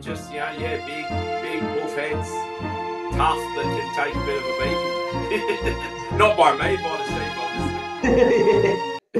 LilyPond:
<<
  \new Staff \with { instrumentName = "Violin section" } { \time 3/4 \key f \phrygian \tempo 4 = 60 f''2 a''4 | bes''4 c'''4 bes''4 | aes''2 bes''4 | }
  \new Staff \with { instrumentName = "Violin section" } { \time 3/4 \key f \phrygian f'2 a'4 | bes'4 c''4 bes'4 | aes'2 bes'4 | }
  \new Staff \with { instrumentName = "Cello section" } { \time 3/4 \key f \phrygian r4 a'4 f'4~ | f'4 f'2 | aes'4 f'4 des'4 | }
  \new Staff \with { instrumentName = "Viola section" } { \time 3/4 \key f \phrygian <a ees'>8 <a ees'>8 <a ees'>8 <a ees'>8 <a ees'>8 <a ees'>8 | <f des'>8 <f des'>8 <f des'>8 <f des'>8 <f des'>8 <f des'>8 | <f ees'>8 <f ees'>8 <f ees'>8 <f ees'>8 <f des'>8 <f des'>8 | }
  \new Staff \with { instrumentName = "Double bass section" } { \clef bass \time 3/4 \key f \phrygian f,8 f,8 f,8 f,8 f,8 f,8 | bes,,8 bes,,8 bes,,8 bes,,8 bes,,8 bes,,8 | f,,8 f,,8 f,,8 f,,8 bes,,8 bes,,8 | }
>>